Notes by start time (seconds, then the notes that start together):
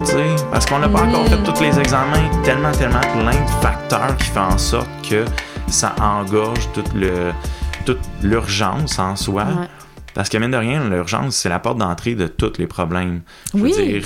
Already playing: D3 C4 D4 F4 G4 A4
0.09 G4 C5, shaker
0.35 A#3, open hi-hat, shaker
0.55 C4, kick, shaker
0.67 C4, finger snap, shaker
0.85 kick, udu
0.97 D2 A4, open hi-hat, shaker
1.04 D5
1.15 shaker
1.26 D2, kick, shaker
1.45 D4
1.55 C4, open hi-hat, shaker
1.73 low conga, shaker
1.85 A1 G4, finger snap, shaker
2.03 C5
2.14 A1 A4, kick, open hi-hat, shaker
2.32 udu, low conga, shaker
2.44 C5, shaker
2.62 udu
2.73 kick, open hi-hat, udu, shaker
2.91 D2 D4, shaker
3.03 F4, finger snap, shaker
3.21 kick
3.32 A1 A4, open hi-hat, shaker
3.50 D4, shaker
3.62 D2, kick, shaker
3.92 shaker
4.03 A4
4.09 kick, shaker
4.19 A1 F4, finger snap, shaker
4.50 A1, shaker
4.67 udu, shaker
4.80 shaker
5.10 shaker
5.27 kick, shaker
5.38 finger snap, shaker
5.46 A5
5.56 kick, udu
5.68 D2, shaker
5.86 shaker
5.97 D2, kick, shaker
6.27 shaker
6.44 shaker
6.56 A1, finger snap, shaker
6.86 A1, kick, shaker
7.02 udu, shaker
7.15 shaker
7.32 udu
7.44 kick, udu, shaker
7.62 D2, shaker
7.73 finger snap, shaker
7.91 kick
8.03 shaker
8.20 D2, shaker
8.32 D2 D3, kick, shaker
8.63 shaker
8.79 kick, shaker
8.91 A1, finger snap, shaker
9.09 G4
9.21 A1, shaker
9.38 udu, shaker
9.51 shaker
9.80 shaker
9.97 kick, shaker
10.08 finger snap, shaker
10.26 kick, udu
10.35 D2 A#4, shaker
10.44 D5
10.56 shaker
10.68 D2, kick, shaker
10.97 shaker
11.15 shaker
11.26 A1, finger snap, shaker
11.56 A1, kick, shaker
11.73 udu, shaker
11.87 shaker
12.03 A1, udu
12.14 kick, udu, shaker
12.34 shaker
12.45 finger snap, shaker
12.62 kick
12.75 shaker
12.93 shaker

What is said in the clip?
tu sais, parce qu'on n'a pas encore fait tous les examens. Tellement, tellement plein de facteurs qui font en sorte que ça engorge toute, le, toute l'urgence en soi. Ouais. Parce que, mine de rien, l'urgence, c'est la porte d'entrée de tous les problèmes. Je Oui, dire,